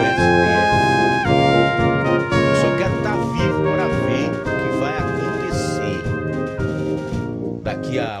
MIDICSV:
0, 0, Header, 1, 8, 480
1, 0, Start_track
1, 0, Key_signature, -4, "major"
1, 0, Tempo, 534283
1, 160, Time_signature, 2, 2, 24, 8
1, 7263, End_track
2, 0, Start_track
2, 0, Title_t, "Cornet"
2, 0, Program_c, 0, 56
2, 0, Note_on_c, 0, 79, 126
2, 156, Note_on_c, 0, 80, 127
2, 169, Note_off_c, 0, 79, 0
2, 1121, Note_on_c, 0, 77, 127
2, 1134, Note_off_c, 0, 80, 0
2, 1831, Note_off_c, 0, 77, 0
2, 1836, Note_on_c, 0, 75, 106
2, 1945, Note_off_c, 0, 75, 0
2, 2076, Note_on_c, 0, 73, 118
2, 2762, Note_off_c, 0, 73, 0
2, 2797, Note_on_c, 0, 70, 89
2, 2906, Note_off_c, 0, 70, 0
2, 3047, Note_on_c, 0, 72, 97
2, 3154, Note_off_c, 0, 72, 0
2, 3279, Note_on_c, 0, 73, 100
2, 3963, Note_off_c, 0, 73, 0
2, 4001, Note_on_c, 0, 72, 93
2, 4481, Note_on_c, 0, 68, 83
2, 4495, Note_off_c, 0, 72, 0
2, 4954, Note_on_c, 0, 77, 80
2, 4968, Note_off_c, 0, 68, 0
2, 5269, Note_off_c, 0, 77, 0
2, 5435, Note_on_c, 0, 75, 67
2, 6361, Note_off_c, 0, 75, 0
2, 6870, Note_on_c, 0, 75, 56
2, 7263, Note_off_c, 0, 75, 0
2, 7263, End_track
3, 0, Start_track
3, 0, Title_t, "Woodwind section"
3, 0, Program_c, 1, 71
3, 0, Note_on_c, 1, 65, 87
3, 0, Note_on_c, 1, 72, 84
3, 1085, Note_off_c, 1, 72, 0
3, 1087, Note_off_c, 1, 65, 0
3, 1126, Note_on_c, 1, 70, 92
3, 1127, Note_on_c, 1, 65, 91
3, 2894, Note_off_c, 1, 65, 0
3, 2894, Note_off_c, 1, 70, 0
3, 3047, Note_on_c, 1, 70, 78
3, 3048, Note_on_c, 1, 67, 78
3, 3967, Note_off_c, 1, 70, 0
3, 4004, Note_off_c, 1, 67, 0
3, 4007, Note_on_c, 1, 72, 74
3, 4008, Note_on_c, 1, 68, 73
3, 5887, Note_off_c, 1, 68, 0
3, 5913, Note_on_c, 1, 67, 51
3, 5917, Note_on_c, 1, 70, 53
3, 5923, Note_off_c, 1, 72, 0
3, 6600, Note_off_c, 1, 67, 0
3, 6638, Note_off_c, 1, 70, 0
3, 6880, Note_on_c, 1, 68, 42
3, 6880, Note_on_c, 1, 72, 44
3, 7263, Note_off_c, 1, 68, 0
3, 7263, Note_off_c, 1, 72, 0
3, 7263, End_track
4, 0, Start_track
4, 0, Title_t, "Euphonium"
4, 0, Program_c, 2, 58
4, 6874, Note_on_c, 2, 60, 39
4, 7100, Note_off_c, 2, 60, 0
4, 7118, Note_on_c, 2, 61, 40
4, 7226, Note_off_c, 2, 61, 0
4, 7263, End_track
5, 0, Start_track
5, 0, Title_t, "French horn section"
5, 0, Program_c, 3, 60
5, 401, Note_on_c, 3, 65, 66
5, 402, Note_on_c, 3, 56, 69
5, 404, Note_on_c, 3, 60, 66
5, 487, Note_off_c, 3, 65, 0
5, 488, Note_off_c, 3, 56, 0
5, 490, Note_off_c, 3, 60, 0
5, 883, Note_on_c, 3, 65, 71
5, 884, Note_on_c, 3, 60, 68
5, 885, Note_on_c, 3, 56, 74
5, 968, Note_off_c, 3, 65, 0
5, 969, Note_off_c, 3, 60, 0
5, 970, Note_off_c, 3, 56, 0
5, 1367, Note_on_c, 3, 58, 71
5, 1368, Note_on_c, 3, 65, 66
5, 1369, Note_off_c, 3, 58, 0
5, 1369, Note_on_c, 3, 58, 68
5, 1453, Note_off_c, 3, 65, 0
5, 1454, Note_off_c, 3, 58, 0
5, 1846, Note_on_c, 3, 58, 62
5, 1846, Note_on_c, 3, 65, 67
5, 1847, Note_off_c, 3, 58, 0
5, 1847, Note_on_c, 3, 58, 66
5, 1931, Note_off_c, 3, 65, 0
5, 1932, Note_off_c, 3, 58, 0
5, 2326, Note_on_c, 3, 58, 62
5, 2327, Note_off_c, 3, 58, 0
5, 2327, Note_on_c, 3, 58, 71
5, 2327, Note_on_c, 3, 65, 70
5, 2412, Note_off_c, 3, 58, 0
5, 2412, Note_off_c, 3, 65, 0
5, 2807, Note_on_c, 3, 58, 66
5, 2808, Note_off_c, 3, 58, 0
5, 2808, Note_on_c, 3, 58, 61
5, 2808, Note_on_c, 3, 65, 61
5, 2893, Note_off_c, 3, 58, 0
5, 2893, Note_off_c, 3, 65, 0
5, 3285, Note_on_c, 3, 63, 61
5, 3287, Note_on_c, 3, 58, 60
5, 3288, Note_on_c, 3, 55, 59
5, 3370, Note_off_c, 3, 63, 0
5, 3372, Note_off_c, 3, 55, 0
5, 3372, Note_off_c, 3, 58, 0
5, 3765, Note_on_c, 3, 55, 58
5, 3765, Note_on_c, 3, 63, 55
5, 3768, Note_on_c, 3, 58, 59
5, 3850, Note_off_c, 3, 55, 0
5, 3850, Note_off_c, 3, 63, 0
5, 3852, Note_off_c, 3, 58, 0
5, 4237, Note_on_c, 3, 56, 53
5, 4237, Note_on_c, 3, 63, 53
5, 4242, Note_on_c, 3, 60, 54
5, 4324, Note_off_c, 3, 56, 0
5, 4324, Note_off_c, 3, 63, 0
5, 4328, Note_off_c, 3, 60, 0
5, 4719, Note_on_c, 3, 56, 49
5, 4721, Note_on_c, 3, 63, 51
5, 4722, Note_on_c, 3, 60, 50
5, 4806, Note_off_c, 3, 56, 0
5, 4807, Note_off_c, 3, 63, 0
5, 4808, Note_off_c, 3, 60, 0
5, 5199, Note_on_c, 3, 56, 45
5, 5199, Note_on_c, 3, 60, 48
5, 5200, Note_on_c, 3, 63, 48
5, 5285, Note_off_c, 3, 56, 0
5, 5285, Note_off_c, 3, 60, 0
5, 5287, Note_off_c, 3, 63, 0
5, 5676, Note_on_c, 3, 63, 49
5, 5677, Note_on_c, 3, 60, 47
5, 5679, Note_on_c, 3, 56, 49
5, 5763, Note_off_c, 3, 63, 0
5, 5764, Note_off_c, 3, 60, 0
5, 5766, Note_off_c, 3, 56, 0
5, 6163, Note_on_c, 3, 58, 45
5, 6165, Note_on_c, 3, 55, 45
5, 6166, Note_on_c, 3, 63, 45
5, 6248, Note_off_c, 3, 58, 0
5, 6250, Note_off_c, 3, 55, 0
5, 6251, Note_off_c, 3, 63, 0
5, 6643, Note_on_c, 3, 55, 43
5, 6644, Note_on_c, 3, 63, 43
5, 6645, Note_on_c, 3, 58, 43
5, 6728, Note_off_c, 3, 55, 0
5, 6729, Note_off_c, 3, 63, 0
5, 6730, Note_off_c, 3, 58, 0
5, 7119, Note_on_c, 3, 63, 32
5, 7121, Note_on_c, 3, 60, 32
5, 7122, Note_on_c, 3, 56, 35
5, 7205, Note_off_c, 3, 63, 0
5, 7207, Note_off_c, 3, 60, 0
5, 7208, Note_off_c, 3, 56, 0
5, 7263, End_track
6, 0, Start_track
6, 0, Title_t, "Trombone section"
6, 0, Program_c, 4, 61
6, 160, Note_on_c, 4, 60, 88
6, 383, Note_off_c, 4, 60, 0
6, 401, Note_on_c, 4, 56, 89
6, 1085, Note_off_c, 4, 56, 0
6, 1134, Note_on_c, 4, 58, 85
6, 1351, Note_off_c, 4, 58, 0
6, 1356, Note_on_c, 4, 56, 73
6, 1582, Note_off_c, 4, 56, 0
6, 1593, Note_on_c, 4, 58, 90
6, 1820, Note_off_c, 4, 58, 0
6, 1837, Note_on_c, 4, 60, 85
6, 1946, Note_off_c, 4, 60, 0
6, 2077, Note_on_c, 4, 58, 85
6, 2302, Note_off_c, 4, 58, 0
6, 2316, Note_on_c, 4, 56, 75
6, 2541, Note_off_c, 4, 56, 0
6, 2561, Note_on_c, 4, 58, 96
6, 3520, Note_off_c, 4, 58, 0
6, 3525, Note_on_c, 4, 60, 76
6, 3753, Note_on_c, 4, 58, 66
6, 3762, Note_off_c, 4, 60, 0
6, 3863, Note_off_c, 4, 58, 0
6, 3984, Note_on_c, 4, 63, 72
6, 4214, Note_off_c, 4, 63, 0
6, 4226, Note_on_c, 4, 60, 63
6, 4468, Note_on_c, 4, 65, 72
6, 4473, Note_off_c, 4, 60, 0
6, 4579, Note_off_c, 4, 65, 0
6, 4708, Note_on_c, 4, 63, 55
6, 4818, Note_off_c, 4, 63, 0
6, 4949, Note_on_c, 4, 60, 60
6, 5355, Note_off_c, 4, 60, 0
6, 5426, Note_on_c, 4, 58, 62
6, 5537, Note_off_c, 4, 58, 0
6, 5661, Note_on_c, 4, 60, 55
6, 6354, Note_off_c, 4, 60, 0
6, 6388, Note_on_c, 4, 58, 54
6, 6840, Note_off_c, 4, 58, 0
6, 7263, End_track
7, 0, Start_track
7, 0, Title_t, "Tuba"
7, 0, Program_c, 5, 58
7, 162, Note_on_c, 5, 41, 102
7, 561, Note_off_c, 5, 41, 0
7, 648, Note_on_c, 5, 36, 92
7, 1044, Note_off_c, 5, 36, 0
7, 1122, Note_on_c, 5, 37, 106
7, 1521, Note_off_c, 5, 37, 0
7, 1602, Note_on_c, 5, 37, 91
7, 2001, Note_off_c, 5, 37, 0
7, 2077, Note_on_c, 5, 37, 94
7, 2478, Note_off_c, 5, 37, 0
7, 2558, Note_on_c, 5, 37, 82
7, 2959, Note_off_c, 5, 37, 0
7, 3037, Note_on_c, 5, 39, 86
7, 3438, Note_off_c, 5, 39, 0
7, 3517, Note_on_c, 5, 34, 76
7, 3918, Note_off_c, 5, 34, 0
7, 3999, Note_on_c, 5, 36, 79
7, 4399, Note_off_c, 5, 36, 0
7, 4483, Note_on_c, 5, 36, 73
7, 4881, Note_off_c, 5, 36, 0
7, 4952, Note_on_c, 5, 39, 69
7, 5356, Note_off_c, 5, 39, 0
7, 5437, Note_on_c, 5, 39, 57
7, 5794, Note_off_c, 5, 39, 0
7, 5914, Note_on_c, 5, 39, 65
7, 6316, Note_off_c, 5, 39, 0
7, 6398, Note_on_c, 5, 34, 60
7, 6798, Note_off_c, 5, 34, 0
7, 6881, Note_on_c, 5, 32, 50
7, 7263, Note_off_c, 5, 32, 0
7, 7263, End_track
8, 0, Start_track
8, 0, Title_t, "Drums"
8, 42, Note_on_c, 9, 38, 52
8, 131, Note_off_c, 9, 38, 0
8, 163, Note_on_c, 9, 35, 77
8, 163, Note_on_c, 9, 38, 72
8, 253, Note_off_c, 9, 35, 0
8, 253, Note_off_c, 9, 38, 0
8, 404, Note_on_c, 9, 38, 58
8, 494, Note_off_c, 9, 38, 0
8, 642, Note_on_c, 9, 35, 78
8, 642, Note_on_c, 9, 38, 67
8, 732, Note_off_c, 9, 35, 0
8, 732, Note_off_c, 9, 38, 0
8, 1125, Note_on_c, 9, 35, 81
8, 1125, Note_on_c, 9, 38, 77
8, 1214, Note_off_c, 9, 35, 0
8, 1214, Note_off_c, 9, 38, 0
8, 1484, Note_on_c, 9, 38, 51
8, 1574, Note_off_c, 9, 38, 0
8, 1604, Note_on_c, 9, 35, 82
8, 1604, Note_on_c, 9, 38, 75
8, 1694, Note_off_c, 9, 35, 0
8, 1694, Note_off_c, 9, 38, 0
8, 1842, Note_on_c, 9, 38, 56
8, 1932, Note_off_c, 9, 38, 0
8, 1962, Note_on_c, 9, 38, 53
8, 2052, Note_off_c, 9, 38, 0
8, 2083, Note_on_c, 9, 35, 86
8, 2083, Note_on_c, 9, 38, 75
8, 2173, Note_off_c, 9, 35, 0
8, 2173, Note_off_c, 9, 38, 0
8, 2321, Note_on_c, 9, 38, 58
8, 2411, Note_off_c, 9, 38, 0
8, 2563, Note_on_c, 9, 35, 78
8, 2563, Note_on_c, 9, 38, 63
8, 2653, Note_off_c, 9, 35, 0
8, 2653, Note_off_c, 9, 38, 0
8, 3038, Note_on_c, 9, 35, 86
8, 3038, Note_on_c, 9, 38, 69
8, 3038, Note_on_c, 9, 49, 30
8, 3128, Note_off_c, 9, 35, 0
8, 3128, Note_off_c, 9, 38, 0
8, 3128, Note_off_c, 9, 49, 0
8, 3400, Note_on_c, 9, 38, 54
8, 3490, Note_off_c, 9, 38, 0
8, 3518, Note_on_c, 9, 35, 75
8, 3518, Note_on_c, 9, 38, 76
8, 3608, Note_off_c, 9, 35, 0
8, 3608, Note_off_c, 9, 38, 0
8, 3761, Note_on_c, 9, 38, 52
8, 3851, Note_off_c, 9, 38, 0
8, 3880, Note_on_c, 9, 38, 53
8, 3970, Note_off_c, 9, 38, 0
8, 3998, Note_on_c, 9, 35, 72
8, 3998, Note_on_c, 9, 38, 72
8, 4088, Note_off_c, 9, 35, 0
8, 4088, Note_off_c, 9, 38, 0
8, 4238, Note_on_c, 9, 38, 51
8, 4328, Note_off_c, 9, 38, 0
8, 4474, Note_on_c, 9, 35, 73
8, 4474, Note_on_c, 9, 38, 61
8, 4564, Note_off_c, 9, 35, 0
8, 4564, Note_off_c, 9, 38, 0
8, 4954, Note_on_c, 9, 35, 75
8, 4954, Note_on_c, 9, 38, 66
8, 5044, Note_off_c, 9, 35, 0
8, 5044, Note_off_c, 9, 38, 0
8, 5316, Note_on_c, 9, 38, 46
8, 5406, Note_off_c, 9, 38, 0
8, 5435, Note_on_c, 9, 35, 75
8, 5435, Note_on_c, 9, 38, 69
8, 5524, Note_off_c, 9, 35, 0
8, 5524, Note_off_c, 9, 38, 0
8, 5675, Note_on_c, 9, 38, 47
8, 5765, Note_off_c, 9, 38, 0
8, 5800, Note_on_c, 9, 38, 49
8, 5889, Note_off_c, 9, 38, 0
8, 5916, Note_on_c, 9, 35, 76
8, 5916, Note_on_c, 9, 38, 60
8, 6006, Note_off_c, 9, 35, 0
8, 6006, Note_off_c, 9, 38, 0
8, 6398, Note_on_c, 9, 35, 71
8, 6398, Note_on_c, 9, 38, 72
8, 6488, Note_off_c, 9, 35, 0
8, 6488, Note_off_c, 9, 38, 0
8, 6874, Note_on_c, 9, 35, 53
8, 6964, Note_off_c, 9, 35, 0
8, 7117, Note_on_c, 9, 38, 29
8, 7207, Note_off_c, 9, 38, 0
8, 7263, End_track
0, 0, End_of_file